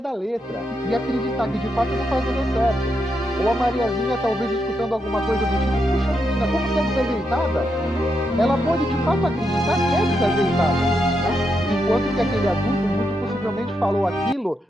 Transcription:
0.38 double bass section C2, cello section C3, viola section D#4, violin section G4 C5
0.80 violin section A#4
1.18 violin section C5
1.50 violin section F4, viola section G4
1.55 violin section D#5
2.58 viola section F4, violin section G4 D5
3.00 violin section D5
3.39 violin section D#5
3.75 violin section G4, viola section G4
3.79 violin section D5
5.01 double bass section C2, cello section C2, viola section D#4 G4, violin section G4 G5
5.39 viola section C4 D#4
5.74 viola section D#4 G4, violin section F5
6.12 viola section C4 D#4, violin section C5 D#5
6.48 viola section D#4 G4, violin section A#4
6.86 viola section C4 D#4, violin section G#4
7.22 double bass section D#2, cello section D#2, viola section D#4 G4, violin section G4 C5
7.60 viola section C4 D#4, violin section F4
7.97 viola section D#4 G4, violin section G4
8.32 double bass section E1, cello section E2, viola section A#3 A#4, violin section E4
8.65 viola section C4 C5, violin section G#4
9.02 viola section A#3 A#4, violin section G4
9.38 double bass section F1, cello section F2, viola section G#3 G#4, violin section F4 G#5
9.76 viola section C4 F4
10.12 viola section G#3 G#4, violin section G5
10.51 viola section C4 F4, violin section G#4 F5
10.91 viola section G#3 G#4
11.28 viola section C4 F4, violin section D#5
11.67 double bass section G1, cello section G2, viola section D4 G4, violin section G4 D5
12.08 viola section C4 D4
12.47 viola section D4 G4
12.88 viola section D4 G4
13.28 viola section B3 B4
13.68 viola section D4 G4
14.06 cello section C2, double bass section C2, viola section D#4 G4, violin section D#4 G5

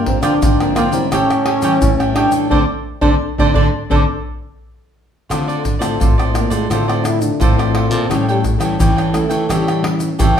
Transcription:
Already playing: nylon-string guitar G2, cavaquinho F4 A#4 D5 G5
0.06 nylon-string guitar F3 A#3 C4, trombone C4, pandeiro, surdo
0.22 nylon-string guitar D3, trombone D4, cavaquinho F4 A#4 D5 G5, pandeiro, tamborim, shaker
0.42 nylon-string guitar G#2 D3, cavaquinho F4 A#4 D5 G5, pandeiro, shaker, surdo
0.60 nylon-string guitar F3 A#3 C4, cavaquinho A#4 D5 G5, pandeiro, tamborim, shaker
0.75 trombone A#3, cavaquinho F4 A#4 D5 G5, pandeiro, tamborim, shaker
0.92 nylon-string guitar G3 C#4 E4, trombone C4, cavaquinho A#4 D5 G5, pandeiro, shaker
1.11 nylon-string guitar A2, trombone C#4, cavaquinho G4 A4 C#5 G5, pandeiro, tamborim, shaker, surdo
1.30 pandeiro, tamborim, shaker
1.46 cavaquinho G4 A4 C#5 G5, pandeiro, tamborim
1.62 nylon-string guitar E3 G3 C#4 E4, cavaquinho G4 A4 C#5 G5, pandeiro, shaker
1.82 nylon-string guitar A2 E3, pandeiro, shaker, surdo
2.00 nylon-string guitar G3 E4, cavaquinho A4 C#5 G5, pandeiro, tamborim, shaker
2.14 trombone D4, cavaquinho G4 A4 C#5 G5, pandeiro, tamborim
2.32 nylon-string guitar A2, cavaquinho A4 C#5 G5, pandeiro, shaker
2.50 nylon-string guitar D3 A3 C4 D4, trombone D4, cavaquinho A4 C5 D5, surdo
3.01 nylon-string guitar D3 A3 C4 D4, trombone D4, cavaquinho A4 C5 D5, surdo
3.38 nylon-string guitar D3 A3 C4 D4, trombone D4, cavaquinho A4 C5 D5, surdo
3.54 nylon-string guitar D3 A3 C4 D4, trombone D4, cavaquinho A4 C5 D5, surdo
3.90 nylon-string guitar D3 A3 C4 D4, trombone D4, cavaquinho A4 C5 D5, surdo
5.29 nylon-string guitar D3 A3 C4 F4, cavaquinho F4 A4 C5 D5, pandeiro, tamborim, shaker, surdo
5.48 cavaquinho A4 C5 D5, pandeiro, shaker
5.64 muted cavaquinho stroke, pandeiro, shaker, surdo
5.79 nylon-string guitar A2 A3 C4 F4, cavaquinho A4 C5 D5, pandeiro, tamborim, shaker
5.99 nylon-string guitar A2, cavaquinho F4 A4 C5 D5, pandeiro, shaker, surdo
6.18 trombone C4, cavaquinho A4 C5 D5, pandeiro, tamborim, shaker
6.33 nylon-string guitar A3 C4 F4, trombone A#3, pandeiro, tamborim, shaker
6.50 nylon-string guitar A2, trombone G#3, cavaquinho A4 C5 D5, pandeiro, shaker
6.70 nylon-string guitar A2 D3 A3 C4 F4, trombone A3, cavaquinho F4 A4 C5 D5, pandeiro, tamborim, shaker, surdo
6.88 trombone C4, cavaquinho A4 C5 D5, pandeiro, tamborim, shaker
7.03 nylon-string guitar A3 C4 F4, muted cavaquinho stroke, pandeiro, tamborim, shaker
7.07 trombone E4
7.22 trombone D4, pandeiro, shaker
7.39 nylon-string guitar A2, trombone C4, cavaquinho F4 A4 C5 D5, pandeiro, shaker, surdo
7.57 trombone E3, nylon-string guitar A3 C4 F4, cavaquinho A4 C5 D5, pandeiro, tamborim, shaker
7.75 trombone A3, cavaquinho F4 A4 C5 D5, pandeiro, tamborim
7.91 nylon-string guitar A#2, trombone C4, cavaquinho A4 C5 D5, pandeiro, shaker
8.09 nylon-string guitar A2 G3 C#4 E4, trombone C#4, cavaquinho G4 A4 C#5 G5, pandeiro, tamborim, shaker, surdo
8.28 trombone G3, cavaquinho A4 C#5 G5, pandeiro, shaker
8.44 muted cavaquinho stroke, pandeiro, shaker, surdo
8.59 nylon-string guitar E3 G3 C#4 E4, cavaquinho A4 C#5 G5, pandeiro, tamborim, shaker
8.79 nylon-string guitar E3, cavaquinho G4 A4 C#5 G5, pandeiro, shaker, surdo
8.97 cavaquinho A4 C#5 G5, pandeiro, tamborim, shaker
9.13 nylon-string guitar G3 C#4 E4, trombone A3, pandeiro, tamborim, shaker
9.29 nylon-string guitar E3, cavaquinho A4 C#5 G5, pandeiro, shaker
9.49 nylon-string guitar A2 E3 G3 C#4 E4, trombone G3, cavaquinho G4 A4 C#5 G5, pandeiro, tamborim, shaker, surdo
9.67 cavaquinho A4 C#5 G5, pandeiro, tamborim, shaker
9.82 nylon-string guitar G3 C#4 E4, muted cavaquinho stroke, pandeiro, tamborim
10.00 pandeiro, shaker
10.19 nylon-string guitar E3, cavaquinho G4 A4 C#5 G5, pandeiro, shaker, surdo

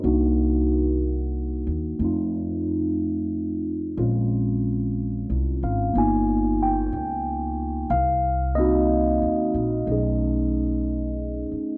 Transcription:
Already playing: tine electric piano A#4
0.04 upright bass C2, tine electric piano A#3 D4 D#4 F#4
1.67 upright bass D#2
1.99 upright bass F2, tine electric piano A3 C4 D#4
2.05 tine electric piano F4
3.97 upright bass A#1, tine electric piano G#3 C4 C#4 F4
5.30 upright bass C2
5.63 upright bass G#1, tine electric piano F5
5.93 upright bass G1, tine electric piano A#3 B3 D#4
5.98 tine electric piano F4 G#5
6.63 tine electric piano G5
6.92 upright bass C#2
7.90 upright bass C2, tine electric piano F5
8.55 tine electric piano A#3 C4 D#4 D#5
8.60 tine electric piano F#4
9.22 upright bass D#2
9.54 upright bass A#1
9.86 upright bass B1, tine electric piano A3 C#4 D#4
9.92 tine electric piano G#4
11.52 muted upright bass stroke

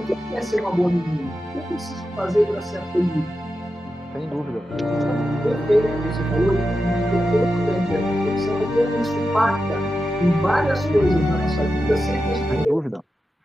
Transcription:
Already playing: cello section D2, harp D3 A3 A#3 F#4 A4 D6, grand piano D4, violin section F#4 A4 D5
0.00 viola section G3, grand piano A3
0.13 harp A4
0.39 grand piano A3, viola section A4, harp F#5
0.68 harp A4
0.81 grand piano D3, viola section A#3, violin section D#5
0.96 harp F#4
1.24 grand piano F2, cello section F2, harp F3, violin section F4 A4 G5, viola section C5
1.53 harp C4
1.68 grand piano A3
1.83 harp A4
2.12 grand piano C3, violin section F4 A4 F5, harp C5
2.56 grand piano C4
2.71 harp F4
2.99 grand piano C3, harp A3
3.28 harp C4
3.43 grand piano A3
3.57 harp A4
3.85 grand piano C3, harp C5
4.13 harp A4
4.28 grand piano C4
4.43 harp F4
4.69 double bass section A#1, harp A#2, grand piano A#2, cello section D3, viola section A#3, french horn section D4, flute D5, violin section D5 A#5, oboe F5, tam-tam
4.91 harp F3
5.11 harp A#3, grand piano A#3
5.51 cello section D#3, grand piano F3, french horn section D#4, harp F4, flute D#5, oboe G5
5.72 harp A#4
5.92 grand piano F4, harp D6
6.12 harp F5
6.31 grand piano F3, cello section F3, french horn section F4, harp D5, flute F5
6.51 harp F5
6.70 grand piano A#3, harp D5
6.89 harp F5
7.08 grand piano F3, harp D5, oboe F5
7.29 harp A#4
7.48 grand piano D4
7.68 harp D4
7.88 double bass section G1, harp G2, grand piano G2, cello section G3, viola section D4, french horn section G4, oboe A#4, flute G5
8.09 harp D3
8.28 harp A#3, grand piano A#3, oboe D5
8.48 harp D4
8.66 grand piano D3, cello section A#3, harp A#4, french horn section A#4, oboe C5, flute A#5
8.87 harp D4
9.06 grand piano D4, harp D5, oboe D5
9.25 harp A#5
9.45 grand piano D3, cello section G3, french horn section G4, harp D5, flute G5
9.64 harp A#5
9.84 grand piano A#3, harp D5
10.03 harp A#5
10.23 grand piano D3, harp D5
10.42 harp A#4
10.61 cello section D3, harp D4, grand piano D4, french horn section D4, flute D5
10.81 cello section D#3, harp A#3, french horn section D#4, flute D#5
11.00 double bass section D2, grand piano D2, harp D3, cello section F#3, french horn section F#4, oboe F#5, violin section F#5 A5, flute F#5
11.20 harp A3
11.39 grand piano F#3, harp D4, oboe A5
11.59 harp A4
11.79 grand piano A2, cello section G3, french horn section G4, flute G5
11.98 harp D5
12.17 grand piano D4, harp A5
12.36 harp F#5
12.55 grand piano A2, cello section A3, french horn section A4, oboe F#5, harp A5, flute A5

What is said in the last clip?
o que é ser uma boa menina? O que eu preciso fazer para ser acolhida? Sem dúvida. Isso é perfeito o que você falou. E é. o que é importante é a reflexão é como isso impacta em várias coisas da nossa vida sem que a gente Sem dúvida.